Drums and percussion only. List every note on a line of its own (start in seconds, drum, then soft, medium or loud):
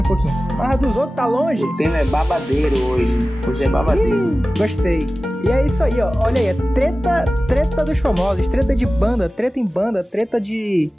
0.05 kick loud
0.05 closed hi-hat medium
0.27 open hi-hat medium
0.50 cross-stick medium
0.50 closed hi-hat medium
0.72 kick medium
0.72 closed hi-hat medium
0.83 cross-stick loud
1.85 kick loud
1.85 closed hi-hat medium
1.85 crash medium
2.08 kick loud
2.08 closed hi-hat medium
2.30 closed hi-hat medium
2.53 kick medium
2.53 closed hi-hat medium
2.60 cross-stick loud
2.60 closed hi-hat medium
2.68 closed hi-hat medium
2.75 snare loud
2.75 closed hi-hat medium
2.98 kick loud
3.20 closed hi-hat medium
3.43 closed hi-hat medium
3.65 kick loud
3.65 closed hi-hat medium
3.88 kick loud
3.88 open hi-hat medium
4.33 kick medium
4.44 cross-stick loud
4.56 snare loud
4.56 closed hi-hat medium
4.78 kick loud
4.78 closed hi-hat medium
5.01 closed hi-hat medium
5.08 closed hi-hat medium
5.16 closed hi-hat medium
5.24 closed hi-hat medium
5.46 kick loud
5.46 closed hi-hat medium
5.68 kick loud
5.68 closed hi-hat medium
5.91 closed hi-hat medium
6.14 kick medium
6.14 closed hi-hat medium
6.21 cross-stick loud
6.21 closed hi-hat medium
6.29 closed hi-hat medium
6.36 snare loud
6.36 closed hi-hat medium
6.59 kick loud
6.81 closed hi-hat medium
7.04 closed hi-hat medium
7.26 kick loud
7.26 closed hi-hat medium
7.49 kick loud
7.49 closed hi-hat soft
7.49 open hi-hat medium
7.56 closed hi-hat medium
7.64 closed hi-hat medium
7.71 closed hi-hat medium
7.79 closed hi-hat medium
7.87 closed hi-hat medium
7.94 kick medium
8.05 cross-stick loud
8.17 snare loud
8.17 closed hi-hat medium
8.39 kick loud
8.39 closed hi-hat medium
8.62 kick medium
8.62 closed hi-hat medium
8.84 kick loud
8.84 crash medium